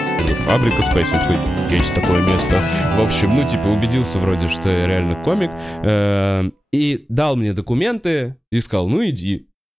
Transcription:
0.00 0.47 D3 medium
0.00 0.90 C4 soft
0.00 0.70 F#4 soft
0.00 0.19 A4 medium
0.06 0.89 F#3 medium
0.06 0.19 B3 medium
0.06 closed hi-hat medium
0.19 0.92 D4 soft
0.19 0.28 B4 medium
0.27 0.49 D5 medium
0.27 kick medium
0.27 closed hi-hat medium
0.39 0.47 A1 medium
0.48 0.88 D3 medium
0.48 0.70 B4 medium
0.48 closed hi-hat medium
0.60 0.68 A1 medium
0.70 0.88 C2 medium
0.70 0.89 A4 soft
0.70 0.81 C5 medium
0.70 closed hi-hat medium
0.82 0.93 F#5 medium
0.91 2.03 D3 medium
0.91 1.33 C4 soft
0.91 1.03 D5 medium
0.91 kick medium
0.91 closed hi-hat medium
1.03 1.13 C5 medium
1.11 1.23 E4 soft
1.11 1.36 F#5 medium
1.11 snare soft
1.23 1.42 D2 medium
1.23 2.26 F#4 soft
1.35 2.47 C4 medium
1.35 1.46 D5 medium
1.35 high tom medium
1.46 1.64 F#2 medium
1.46 1.69 C5 medium
1.46 kick soft
1.57 2.47 F#3 medium
1.57 1.70 B3 soft
1.57 mid tom medium
1.70 1.88 D2 medium
1.70 2.51 D4 soft
1.79 2.03 F#4 medium
1.79 kick medium
1.79 mid tom medium
1.91 mid tom medium
2.03 2.12 A1 medium
2.03 2.48 D3 medium
2.03 2.15 A4 medium
2.03 snare medium
2.15 2.38 D5 medium
2.26 2.45 B1 medium
2.26 2.48 A4 soft
2.26 snare medium
2.39 2.51 F#4 medium
2.39 snare medium
2.50 5.81 E2 medium
2.50 6.01 E2 medium
2.50 5.82 E4 medium
2.50 kick medium
2.50 crash medium
2.55 2.59 G4 medium
2.59 6.11 E3 medium
2.59 5.94 B4 medium
2.59 5.94 E5 medium
2.71 6.21 B3 soft
2.81 3.23 D4 soft
2.91 3.30 G4 soft
3.24 6.59 B4 medium
3.30 6.65 E5 medium

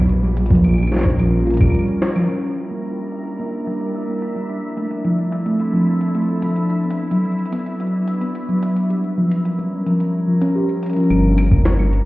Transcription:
0.09 1.74 A#1 medium
0.09 2.27 G3 medium
0.09 2.27 C#4 medium
0.09 2.27 F4 medium
0.09 2.27 A#4 medium
0.09 closed hi-hat medium
0.23 0.32 G3 medium
0.23 closed hi-hat soft
0.28 closed hi-hat soft
0.32 closed hi-hat soft
0.37 closed hi-hat medium
0.41 closed hi-hat soft
0.46 closed hi-hat medium
0.50 0.56 F3 medium
0.50 kick loud
0.50 closed hi-hat medium
0.55 closed hi-hat medium
0.64 closed hi-hat medium
0.64 claves soft
0.69 claves soft
0.73 claves soft
0.78 closed hi-hat soft
0.78 claves medium
0.82 closed hi-hat soft
0.82 claves medium
0.85 closed hi-hat soft
0.85 claves medium
0.88 1.01 G3 medium
0.88 snare medium
0.88 closed hi-hat soft
0.92 snare medium
0.92 closed hi-hat soft
0.95 snare medium
0.95 closed hi-hat soft
0.99 snare medium
0.99 closed hi-hat medium
1.01 snare medium
1.03 kick loud
1.03 snare loud
1.19 1.25 F3 medium
1.19 closed hi-hat medium
1.19 claves medium
1.40 closed hi-hat soft
1.47 1.56 F4 medium
1.47 closed hi-hat soft
1.50 closed hi-hat medium
1.54 closed hi-hat medium
1.57 kick loud
1.57 closed hi-hat medium
1.61 1.70 G3 loud
1.61 closed hi-hat medium
1.61 claves medium
1.70 claves medium
1.74 closed hi-hat soft
1.79 claves soft
1.88 2.01 C#4 medium
1.88 closed hi-hat soft
2.02 snare loud
2.16 2.29 F3 medium
2.16 closed hi-hat medium
2.16 claves medium
2.29 2.35 G3 medium
2.29 4.48 G3 medium
2.29 4.48 A#3 medium
2.29 6.66 D4 medium
2.29 11.11 E4 medium
2.29 4.48 A#4 medium
2.29 11.11 E5 medium
2.29 closed hi-hat soft
2.43 closed hi-hat soft
2.57 closed hi-hat medium
2.71 2.80 A#3 medium
2.71 closed hi-hat soft
2.85 closed hi-hat soft
2.98 3.04 G3 medium
2.98 closed hi-hat soft
3.12 closed hi-hat medium
3.26 closed hi-hat soft
3.39 3.49 A#3 medium
3.39 closed hi-hat medium
3.67 3.73 G3 medium
3.67 closed hi-hat medium
3.81 closed hi-hat medium
3.95 closed hi-hat soft
4.08 4.18 A#3 medium
4.15 closed hi-hat soft
4.22 closed hi-hat medium
4.29 closed hi-hat soft
4.36 4.42 G3 medium
4.36 closed hi-hat soft
4.50 6.68 F3 medium
4.50 6.68 C4 medium
4.50 6.68 A4 medium
4.50 closed hi-hat medium
4.63 closed hi-hat soft
4.67 closed hi-hat soft
4.70 closed hi-hat soft
4.74 4.87 A3 medium
4.74 closed hi-hat soft
4.77 closed hi-hat medium
4.81 closed hi-hat soft
4.84 closed hi-hat soft
4.87 closed hi-hat soft
4.91 closed hi-hat medium
5.05 5.10 F3 medium
5.05 closed hi-hat soft
5.18 closed hi-hat soft
5.32 closed hi-hat medium
5.46 5.55 A3 medium
5.46 closed hi-hat soft
5.60 closed hi-hat medium
5.74 5.79 F3 medium
5.74 closed hi-hat soft
6.01 closed hi-hat medium
6.15 6.24 A3 medium
6.15 closed hi-hat soft
6.22 closed hi-hat soft
6.42 6.48 F3 medium
6.42 closed hi-hat medium
6.56 closed hi-hat soft
6.70 8.88 F#3 medium
6.70 8.88 B3 medium
6.70 8.88 D4 medium
6.70 8.88 B4 medium
6.70 closed hi-hat soft
6.84 6.93 B3 medium
6.84 closed hi-hat soft
6.90 closed hi-hat medium
7.11 7.17 F#3 medium
7.11 closed hi-hat soft
7.25 closed hi-hat soft
7.32 closed hi-hat soft
7.39 closed hi-hat soft
7.46 closed hi-hat soft
7.52 7.62 B3 medium
7.52 closed hi-hat medium
7.66 closed hi-hat soft
7.80 7.86 F#3 medium
7.80 closed hi-hat medium
7.87 closed hi-hat soft
8.08 closed hi-hat medium
8.21 8.31 B3 medium
8.21 closed hi-hat medium
8.35 closed hi-hat soft
8.49 8.54 F#3 medium
8.49 closed hi-hat soft
8.63 closed hi-hat medium
8.76 closed hi-hat medium
8.90 11.08 F3 medium
8.90 8.99 G3 medium
8.90 11.08 G3 medium
8.90 11.08 C#4 medium
8.90 11.08 A#4 medium
8.90 closed hi-hat soft
9.04 closed hi-hat soft
9.18 9.23 F3 medium
9.31 closed hi-hat soft
9.45 closed hi-hat medium
9.59 9.68 G3 medium
9.59 closed hi-hat soft
9.86 9.92 F3 medium
9.86 closed hi-hat soft
10.00 closed hi-hat soft
10.28 10.33 F3 medium
10.41 10.51 C#4 loud
10.41 closed hi-hat medium
10.55 10.61 G4 loud
10.69 closed hi-hat soft
10.83 closed hi-hat medium
10.86 closed hi-hat medium
10.90 closed hi-hat medium
10.93 closed hi-hat soft
10.96 11.06 F3 medium
10.96 closed hi-hat soft
11.00 closed hi-hat soft
11.03 closed hi-hat soft
11.07 12.06 G1 medium
11.07 11.16 G3 medium
11.07 closed hi-hat soft
11.10 12.06 G3 medium
11.10 12.06 A#3 medium
11.10 12.06 D4 medium
11.10 12.06 A#4 medium
11.10 closed hi-hat medium
11.10 claves medium
11.38 closed hi-hat medium
11.38 claves medium
11.52 11.61 A#3 medium
11.52 kick loud
11.65 snare loud
11.65 closed hi-hat medium
11.79 11.85 G3 medium
11.79 claves medium
11.93 closed hi-hat medium

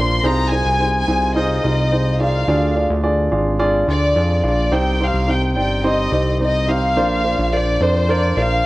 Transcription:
0.00 0.22 A#1 loud
0.00 0.25 D4 medium
0.00 0.24 F4 medium
0.00 0.25 A#4 medium
0.00 0.24 C5 medium
0.00 0.25 D5 medium
0.00 0.24 C6 medium
0.24 0.63 C2 loud
0.24 1.04 C3 medium
0.24 0.45 D#4 medium
0.24 0.45 F4 medium
0.24 0.46 G#4 medium
0.24 0.46 C5 medium
0.24 0.52 A#5 medium
0.51 0.73 D#4 medium
0.51 0.73 F4 medium
0.51 0.74 G#4 medium
0.51 0.74 C5 medium
0.51 1.35 G#5 loud
0.65 1.05 C2 medium
0.80 1.01 D#4 medium
0.80 1.01 F4 soft
0.80 1.02 G#4 medium
0.80 1.02 C5 medium
1.08 1.60 C2 medium
1.08 1.29 D#4 medium
1.08 1.29 F4 medium
1.08 1.29 G#4 medium
1.08 1.29 C5 medium
1.36 1.57 D#4 medium
1.36 1.57 F4 medium
1.36 1.57 G#4 medium
1.36 1.58 C5 medium
1.36 2.16 D#5 medium
1.64 2.44 C2 medium
1.64 1.85 D#4 medium
1.64 1.85 F4 medium
1.64 1.85 G#4 medium
1.64 1.85 D#5 medium
1.92 2.14 D#4 medium
1.92 2.14 F4 medium
1.92 2.14 G#4 medium
1.92 2.14 C5 medium
2.20 2.42 D#4 medium
2.20 2.42 F4 medium
2.20 2.42 G#4 medium
2.20 2.42 D5 medium
2.20 2.76 F5 medium
2.48 2.87 D2 medium
2.48 3.28 D3 medium
2.48 2.70 D4 medium
2.48 2.69 F4 medium
2.48 2.70 G#4 medium
2.48 2.70 D5 medium
2.76 2.98 D4 medium
2.76 2.97 F4 medium
2.76 2.97 G#4 medium
2.76 2.98 D5 medium
2.90 3.29 D2 medium
3.03 3.25 D4 medium
3.03 3.25 F4 medium
3.03 3.25 G#4 medium
3.03 3.25 D5 medium
3.31 3.84 G#1 medium
3.31 3.53 D4 medium
3.31 3.54 F4 medium
3.31 3.54 G#4 medium
3.31 3.54 F5 medium
3.59 3.82 D4 medium
3.59 3.81 F4 medium
3.59 3.81 G#4 medium
3.59 3.82 D5 loud
3.87 4.14 D2 medium
3.87 4.10 D4 medium
3.87 4.09 F4 medium
3.87 4.10 G#4 medium
3.87 4.09 D5 medium
3.87 4.41 D5 medium
4.16 4.42 F2 medium
4.16 4.38 D4 medium
4.16 4.38 F4 medium
4.16 4.38 G#4 medium
4.16 4.38 D5 medium
4.43 4.70 A#1 medium
4.43 4.65 D4 medium
4.43 4.65 F4 medium
4.43 4.65 G#4 soft
4.43 4.71 D5 medium
4.43 4.65 F5 medium
4.72 5.11 C2 loud
4.72 5.52 C3 medium
4.72 4.94 C4 medium
4.72 4.94 D#4 medium
4.72 4.94 G4 medium
4.72 4.94 C5 medium
4.72 5.01 G5 medium
5.00 5.22 C4 medium
5.00 5.22 D#4 medium
5.00 5.22 G4 medium
5.00 5.22 C5 medium
5.00 5.29 F5 medium
5.14 5.57 C2 loud
5.28 5.50 C4 medium
5.28 5.50 D#4 medium
5.28 5.50 G4 medium
5.28 5.50 C5 medium
5.28 5.85 G5 medium
5.56 6.08 G1 medium
5.56 5.78 C4 medium
5.56 5.78 D#4 medium
5.56 5.78 G4 soft
5.56 5.78 D5 medium
5.84 6.06 C4 medium
5.84 6.06 D#4 medium
5.84 6.06 G4 medium
5.84 6.06 C5 medium
5.84 6.37 D#5 medium
6.12 6.98 C2 medium
6.12 6.34 C4 medium
6.12 6.34 D#4 medium
6.12 6.34 G4 medium
6.12 6.34 C5 medium
6.40 6.62 C4 medium
6.40 6.62 D#4 medium
6.40 6.62 G4 medium
6.40 6.62 C5 medium
6.40 6.67 D#5 medium
6.68 6.90 C4 medium
6.68 6.90 D#4 medium
6.68 6.90 G4 medium
6.68 6.90 C5 medium
6.68 7.53 F5 medium
6.96 7.36 A#1 loud
6.96 7.77 A#2 medium
6.96 7.18 D4 medium
6.96 7.18 F4 medium
6.96 7.18 A#4 medium
6.96 7.18 C5 medium
7.24 7.46 D4 medium
7.24 7.46 F4 medium
7.24 7.46 A#4 medium
7.24 7.46 C5 medium
7.39 7.78 A#1 loud
7.53 7.74 D4 medium
7.53 7.74 F4 medium
7.53 7.75 A#4 soft
7.53 7.75 C5 medium
7.53 7.81 D5 medium
7.80 8.33 F2 medium
7.80 8.03 D4 medium
7.80 8.02 F4 medium
7.80 8.03 A#4 medium
7.80 8.09 C5 medium
7.80 8.03 D5 medium
8.09 8.31 D4 medium
8.09 8.30 F4 medium
8.09 8.31 A#4 medium
8.09 8.31 C5 medium
8.09 8.37 D5 medium
8.37 8.63 A#1 medium
8.37 8.58 D4 medium
8.37 8.58 F4 medium
8.37 8.58 A#4 medium
8.37 8.58 C5 medium
8.37 8.66 F5 medium

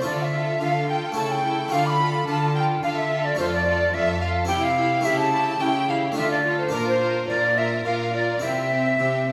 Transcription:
0.01 1.11 A3 soft
0.01 1.12 F4 soft
0.01 1.12 A4 soft
0.05 0.54 D3 soft
0.05 0.51 D3 soft
0.05 0.33 F4 soft
0.05 0.33 A4 soft
0.05 0.20 D5 medium
0.05 0.12 D5 medium
0.18 0.61 E5 soft
0.18 0.25 F#5 medium
0.24 0.61 E5 medium
0.34 0.60 F4 soft
0.34 0.60 A4 soft
0.60 1.07 D3 soft
0.60 1.10 D3 medium
0.60 0.89 F4 soft
0.60 0.87 A4 soft
0.60 0.88 F5 medium
0.60 0.92 F5 medium
0.88 1.17 F4 soft
0.88 1.15 A4 soft
0.88 1.16 G5 soft
0.88 1.19 G5 medium
1.12 1.67 A3 soft
1.12 1.69 E4 soft
1.12 1.70 A4 soft
1.17 1.66 C#3 soft
1.17 1.63 C#3 soft
1.17 1.43 E4 soft
1.17 1.43 A4 soft
1.17 1.31 A5 medium
1.17 1.33 A5 medium
1.30 1.72 G5 soft
1.30 1.74 G5 medium
1.44 1.72 E4 soft
1.44 1.70 A4 soft
1.68 2.21 D3 soft
1.68 3.33 A3 soft
1.68 3.34 F4 soft
1.68 1.99 A4 soft
1.68 3.35 A4 soft
1.68 1.86 F5 medium
1.68 1.88 F5 medium
1.72 2.19 D3 soft
1.72 1.99 F4 soft
1.86 2.28 B5 medium
1.86 1.91 D6 medium
1.90 2.09 B5 medium
2.00 2.26 F4 soft
2.00 2.26 A4 soft
2.27 2.77 D3 medium
2.27 2.74 D3 soft
2.27 2.54 F4 soft
2.27 2.53 A4 soft
2.27 2.55 A5 soft
2.27 2.56 A5 medium
2.55 2.82 F4 soft
2.55 2.81 A4 soft
2.55 2.63 G5 medium
2.55 2.61 A5 medium
2.60 2.83 G5 medium
2.83 3.32 D3 soft
2.83 3.29 D3 soft
2.83 3.09 F4 soft
2.83 3.09 A4 soft
2.83 2.97 F5 medium
2.83 2.90 F5 medium
2.97 3.27 E5 medium
2.97 3.25 E5 soft
3.10 3.38 F4 soft
3.10 3.37 A4 soft
3.25 3.39 D5 medium
3.35 3.88 F2 medium
3.35 4.45 A3 soft
3.35 4.46 F4 soft
3.35 3.65 F4 soft
3.35 4.46 A4 soft
3.35 3.65 A4 soft
3.39 3.85 F2 soft
3.39 3.53 C5 medium
3.39 3.46 C5 medium
3.53 3.96 D5 medium
3.53 3.94 D5 medium
3.66 3.93 F4 soft
3.66 3.93 A4 soft
3.94 4.43 F2 medium
3.94 4.40 F2 soft
3.94 4.21 F4 soft
3.94 4.22 A4 soft
3.94 4.21 E5 medium
3.94 4.22 E5 medium
4.21 4.50 F4 soft
4.21 4.50 A4 soft
4.21 4.47 F5 medium
4.21 4.30 F5 medium
4.45 5.02 C4 soft
4.45 5.01 E4 soft
4.45 5.03 G4 soft
4.45 4.54 G5 medium
4.49 4.99 C3 soft
4.49 4.96 C3 soft
4.49 4.76 E4 soft
4.49 4.78 G4 soft
4.49 4.63 G5 medium
4.62 5.07 F5 medium
4.62 5.06 F5 medium
4.77 5.04 E4 soft
4.77 5.06 G4 soft
5.01 6.11 A3 soft
5.01 6.13 E4 soft
5.01 5.31 E4 soft
5.01 6.13 G4 soft
5.01 5.19 E5 medium
5.05 5.55 C#3 medium
5.05 5.52 C#3 soft
5.05 5.33 G4 medium
5.05 5.19 E5 medium
5.18 5.60 A5 medium
5.18 5.63 A5 medium
5.32 5.60 E4 soft
5.32 5.60 G4 soft
5.60 6.07 C#3 soft
5.60 6.11 C#3 medium
5.60 5.88 E4 soft
5.60 5.88 G4 soft
5.60 5.89 G5 medium
5.60 5.92 G5 medium
5.89 6.17 E4 soft
5.89 6.17 G4 soft
5.89 5.97 F5 medium
5.89 6.18 F5 medium
6.12 6.69 A3 soft
6.12 6.69 D4 soft
6.12 6.71 F4 soft
6.17 6.64 D3 soft
6.17 6.67 D3 medium
6.17 6.44 F4 soft
6.17 6.44 A4 soft
6.17 6.23 E5 medium
6.17 6.31 E5 medium
6.31 6.59 D5 medium
6.31 6.40 D5 soft
6.45 6.72 F4 soft
6.45 6.73 A4 soft
6.60 6.65 C5 soft
6.60 6.75 C5 medium
6.69 8.36 A#3 soft
6.69 8.37 D4 soft
6.69 8.38 F4 soft
6.69 6.99 A#4 medium
6.73 7.23 A#2 soft
6.73 7.20 A#2 soft
6.73 7.00 F4 soft
6.73 6.87 A#4 medium
6.73 6.88 A#4 medium
6.88 7.29 C5 medium
7.00 7.28 F4 soft
7.00 7.26 A#4 soft
7.27 7.79 A#2 medium
7.27 7.77 A#2 soft
7.27 7.57 F4 soft
7.27 7.55 A#4 soft
7.27 7.58 D5 medium
7.27 7.60 D5 medium
7.56 7.85 F4 soft
7.56 7.84 A#4 soft
7.56 7.85 E5 soft
7.56 7.86 E5 medium
7.85 8.33 A#2 soft
7.85 8.36 A#2 medium
7.85 8.13 F4 soft
7.85 8.13 A#4 soft
7.85 8.14 F5 medium
7.85 7.92 F5 medium
8.14 8.42 F4 soft
8.14 8.42 A#4 soft
8.14 8.45 D5 medium
8.14 8.43 D5 soft
8.39 8.90 C3 soft
8.39 8.93 C3 soft
8.39 9.32 C4 soft
8.39 8.70 C4 soft
8.39 9.32 E4 soft
8.39 8.70 G4 soft
8.39 9.32 E5 medium
8.71 8.99 C4 soft
8.71 8.97 G4 soft
8.98 9.32 C3 medium
8.98 9.32 C3 soft
8.98 9.26 C4 soft
8.98 9.26 G4 soft
9.27 9.32 C4 soft
9.27 9.32 G4 soft

